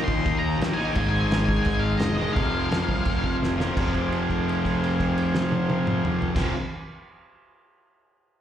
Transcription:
Already playing: distorted electric guitar D#3 A#3 D#4, transistor combo organ G4 A#4 D#5
0.04 fingered electric bass A#2, lead electric guitar C6
0.08 kick
0.26 fingered electric bass D#3, kick, crash
0.39 fingered electric bass D#2, lead electric guitar A#5
0.58 fingered electric bass A#1, crash
0.62 snare
0.74 distorted electric guitar D#4, lead electric guitar G#5
0.80 distorted electric guitar D#3 A#3
0.95 fingered electric bass G#1, distorted electric guitar G#2 D#3, transistor combo organ G#4 C5 D#5, kick, crash
1.00 distorted electric guitar G#3
1.09 lead electric guitar G#5
1.27 fingered electric bass G#1, lead electric guitar G#5, crash
1.32 snare
1.45 lead electric guitar G#5, kick
1.63 fingered electric bass G#1, lead electric guitar G#5, kick, crash
1.80 lead electric guitar F5
1.98 fingered electric bass E1, lead electric guitar D#5, snare, crash
2.16 distorted electric guitar D#3 G#3, lead electric guitar D#5
2.22 distorted electric guitar G#2
2.33 fingered electric bass F1, distorted electric guitar F2 C3, lead electric guitar F5, kick, crash
2.37 distorted electric guitar F3, transistor combo organ G#4 C5 F5
2.53 fingered electric bass F1
2.71 fingered electric bass F2, snare, crash
2.88 fingered electric bass C2, kick
3.05 fingered electric bass F2, kick, crash
3.23 fingered electric bass F1, kick
3.42 fingered electric bass F1, snare
3.57 distorted electric guitar C3 F3, snare
3.62 distorted electric guitar F2
3.76 fingered electric bass F1, distorted electric guitar F2 C3 F3, transistor combo organ G#4 C5 F5, kick, crash
3.94 kick, crash
4.12 crash
4.30 kick, crash
4.49 crash
4.65 kick, crash
4.84 crash
5.00 kick, crash
5.18 crash
5.35 snare
5.52 high tom
5.70 high tom
5.87 mid tom
6.05 mid tom
6.22 floor tom
6.35 fingered electric bass F1, distorted electric guitar F2 C3, transistor combo organ G#4 C5 F5, kick, snare, crash
6.39 distorted electric guitar F3

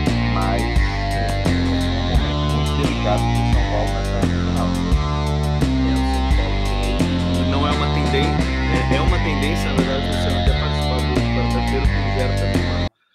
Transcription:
0.06 picked electric bass A#1, distorted electric guitar A#2, snare, closed hi-hat
0.42 closed hi-hat
0.59 closed hi-hat
0.76 picked electric bass G1, distorted electric guitar G2, kick, closed hi-hat
1.11 closed hi-hat
1.29 closed hi-hat
1.45 picked electric bass F1, distorted electric guitar F2, snare, closed hi-hat
1.64 snare
1.81 closed hi-hat
2.15 picked electric bass D2, distorted electric guitar D3, kick, closed hi-hat
2.49 closed hi-hat
2.66 closed hi-hat
2.83 picked electric bass A#1, distorted electric guitar A#2, snare, closed hi-hat
3.18 closed hi-hat
3.35 closed hi-hat
3.53 picked electric bass G1, distorted electric guitar G2, kick, closed hi-hat
3.87 closed hi-hat
4.05 closed hi-hat
4.22 picked electric bass F1, distorted electric guitar F2, snare, closed hi-hat
4.57 closed hi-hat
4.75 closed hi-hat
4.92 picked electric bass D2, distorted electric guitar D3, kick, closed hi-hat
5.27 closed hi-hat
5.43 closed hi-hat
5.61 picked electric bass C2, distorted electric guitar C3, snare, closed hi-hat
5.96 closed hi-hat
6.14 closed hi-hat
6.31 picked electric bass G1, distorted electric guitar G2, kick, closed hi-hat
6.65 closed hi-hat
6.83 closed hi-hat
6.99 picked electric bass F1, distorted electric guitar F2, snare, closed hi-hat
7.18 snare
7.34 closed hi-hat
7.70 picked electric bass D2, distorted electric guitar D3, snare
8.05 snare
8.22 snare
8.38 picked electric bass C2, distorted electric guitar C3, snare
8.74 snare
8.91 snare
9.07 picked electric bass G1, distorted electric guitar G2, kick, closed hi-hat
9.42 closed hi-hat
9.60 closed hi-hat
9.76 picked electric bass F1, distorted electric guitar F2, snare, closed hi-hat
10.12 closed hi-hat
10.30 closed hi-hat
10.47 picked electric bass D2, distorted electric guitar D3, kick, closed hi-hat
10.82 closed hi-hat
10.99 closed hi-hat
11.16 picked electric bass A#1, distorted electric guitar A#2, snare, closed hi-hat
11.51 closed hi-hat
11.67 closed hi-hat
11.84 picked electric bass G1, distorted electric guitar G2, kick, closed hi-hat
12.19 closed hi-hat
12.37 closed hi-hat
12.54 picked electric bass F1, distorted electric guitar F2, snare, closed hi-hat

